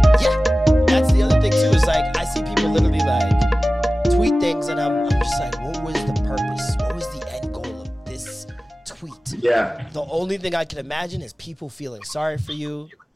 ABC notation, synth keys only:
X:1
M:4/4
L:1/8
Q:1/4=142
K:Fdor
V:1 name="Synth keys"
e c2 E C2 e c | a f2 E A,2 a f | f d2 F D2 f d | a f2 E A,2 a f |
e c2 E C2 e c | a f2 E A,2 a f | f d2 F D2 f d |]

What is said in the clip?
yeah. that's the other thing too. Is like I see people literally like tweet things, and I'm I'm just like, what was the purpose? What was the end goal of this tweet? Yeah. The only thing I can imagine is people feeling sorry for you